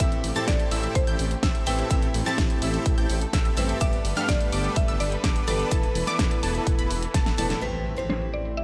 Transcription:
Already playing: G4
0.00 A1 A2 A3 C4 E4 G4 A4 E5 E6, kick, closed hi-hat
0.12 closed hi-hat
0.24 A1, open hi-hat
0.35 A2 A3 C4 E4 G4 A4 A5 A6, closed hi-hat
0.48 A1 D5, kick, snare, closed hi-hat
0.60 closed hi-hat
0.71 A1 C4 E4 G4 A4 E5 E6, open hi-hat
0.83 closed hi-hat
0.95 A1 C5, kick, closed hi-hat
1.07 A1 C4 E4 G4 A4 G5 G6, closed hi-hat
1.19 A1, open hi-hat
1.31 closed hi-hat
1.43 A1 C4 E4 G4 A4 E5 E6, kick, snare, closed hi-hat
1.55 closed hi-hat
1.66 A1 A2 A3 C4 E4 G4 A4 B4 E5 G5 E6, open hi-hat
1.79 closed hi-hat
1.90 A1 A2 A3 C4 E4 G4 A4 E5 E6, kick, closed hi-hat
2.02 closed hi-hat
2.14 A1, open hi-hat
2.25 A2 A3 C4 E4 G4 A4 A5 A6, snare, closed hi-hat
2.38 A1, kick, snare, closed hi-hat
2.50 closed hi-hat
2.62 A1 C4 E4 G4 A4 E5 E6, open hi-hat
2.74 closed hi-hat
2.86 A1, kick, closed hi-hat
2.98 A1 C4 E4 G4 A4 G5 G6, closed hi-hat
3.10 A1, open hi-hat
3.21 closed hi-hat
3.33 A1 C4 E4 G4 A4 E5 E6, kick, snare, closed hi-hat
3.45 closed hi-hat
3.57 A1 G2 A3 C4 E4 G4 A4 B4 E5 E6, open hi-hat
3.69 closed hi-hat
3.80 G1 G2 G3 A3 B3 D4 G4 A4 B4 D5 E5 D6, kick, closed hi-hat
3.93 closed hi-hat
4.05 G1, open hi-hat
4.15 G2 A3 B3 D4 G4 A4 F5 F6, closed hi-hat
4.29 G1 D5, kick, snare, closed hi-hat
4.41 closed hi-hat
4.52 G1 B3 D4 G4 A4 D5 D6, open hi-hat
4.64 closed hi-hat
4.76 G1 E5, kick, closed hi-hat
4.88 G1 B3 D4 G4 A4 E5 E6, closed hi-hat
5.00 G1 D5, open hi-hat
5.12 closed hi-hat
5.24 G1 B3 D4 G4 A4 D5 D6, kick, snare, closed hi-hat
5.36 closed hi-hat
5.47 G1 E3 A3 B3 D4 G4 A4 B4 D5 D6, open hi-hat
5.60 closed hi-hat
5.71 E1 E3 A3 B3 E4 A4 A5, kick, closed hi-hat
5.83 closed hi-hat
5.95 E1, open hi-hat
6.06 E3 A3 B3 E4 A4 D5 D6, snare, closed hi-hat
6.19 E1, kick, snare, closed hi-hat
6.31 closed hi-hat
6.43 E1 B3 E4 A4 A5, open hi-hat
6.55 closed hi-hat
6.67 E1, kick, closed hi-hat
6.79 E1 B3 E4 B4 B5, closed hi-hat
6.90 E1, open hi-hat
7.02 closed hi-hat
7.14 E1 B3 E4 A4 A5, kick, snare, closed hi-hat
7.26 snare, closed hi-hat
7.37 E1 A2 A3 B3 E4 A4 D5 A5, open hi-hat
7.50 snare, closed hi-hat
7.61 A1 A2 A3 C4 E4 G4 B4, closed hi-hat, impact
7.74 closed hi-hat
7.86 closed hi-hat
7.96 A2 A3 C4 E4 G4 C5, closed hi-hat
8.10 C5, snare, closed hi-hat
8.22 closed hi-hat
8.33 D5, closed hi-hat
8.45 closed hi-hat
8.57 E5, closed hi-hat

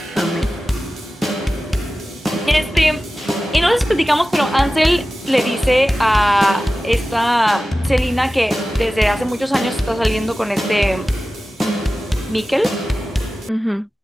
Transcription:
0.16 snare, open hi-hat
0.43 kick, open hi-hat
0.69 kick, open hi-hat
0.96 open hi-hat
1.21 snare, open hi-hat
1.47 kick, open hi-hat
1.73 kick, open hi-hat
2.00 open hi-hat
2.25 snare, open hi-hat
2.51 kick, open hi-hat
2.77 kick, open hi-hat
3.04 open hi-hat
3.16 snare
3.28 snare, open hi-hat
3.54 kick, open hi-hat
3.81 kick, open hi-hat
4.07 open hi-hat
4.33 snare, open hi-hat
4.59 kick, open hi-hat
4.85 kick, open hi-hat
5.11 open hi-hat
5.25 snare
5.37 snare, open hi-hat
5.63 kick, open hi-hat
5.89 kick, open hi-hat
6.15 kick, open hi-hat
6.41 snare, open hi-hat
6.67 kick, open hi-hat
6.93 kick, open hi-hat
7.20 open hi-hat
7.46 snare
7.71 mid tom
7.85 floor tom
7.98 kick, open hi-hat
8.25 open hi-hat
8.50 snare, open hi-hat
8.76 kick, open hi-hat
9.02 kick, open hi-hat
9.28 open hi-hat
9.54 snare, open hi-hat
9.79 kick, open hi-hat
10.05 kick, open hi-hat
10.31 open hi-hat
10.56 snare, open hi-hat
10.83 kick, open hi-hat
11.08 kick, open hi-hat
11.34 open hi-hat
11.60 snare, open hi-hat
11.85 kick, open hi-hat
12.12 kick, open hi-hat
12.38 open hi-hat
12.64 snare, open hi-hat
12.90 kick, open hi-hat
13.16 kick, open hi-hat
13.42 open hi-hat

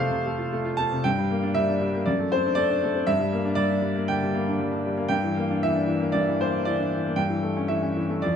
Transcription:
Already playing: F2 C3 F4 C5 D5
0.00 A3 F5
0.11 C3
0.26 A3
0.38 F4
0.52 A3
0.65 F4
0.77 A3 A5
0.92 C3
1.04 G2 G5
1.18 G3
1.31 A#3
1.43 D4
1.54 G3 E5
1.69 D4
1.81 G3
1.95 A#3
2.06 F#2 D5
2.19 A3
2.32 C4 C5
2.46 D4
2.55 A3 D5
2.70 D4
2.83 A3
2.95 C4
3.07 G2 E5
3.19 G3
3.33 A#3
3.45 D4
3.55 G3 D5
3.71 D4
3.82 G3
3.95 A#3
4.08 D3 G5
4.23 G3
4.35 A#3
4.48 D4
4.60 G3
4.72 D4
4.86 G3
4.97 A#3
5.08 G2 G5
5.24 E3
5.37 A#3
5.51 D4
5.63 E3 E5
5.75 D4
5.87 E3
6.00 A#3
6.12 G2 D5
6.27 E3
6.41 A#3 C5
6.52 D4
6.65 E3 D5
6.79 D4
6.93 E3
7.06 A#3
7.16 G2 G5
7.30 E3
7.42 A3
7.56 C#4
7.68 E3 E5
7.82 C#4
7.97 E3
8.09 A3
8.22 F2 D5

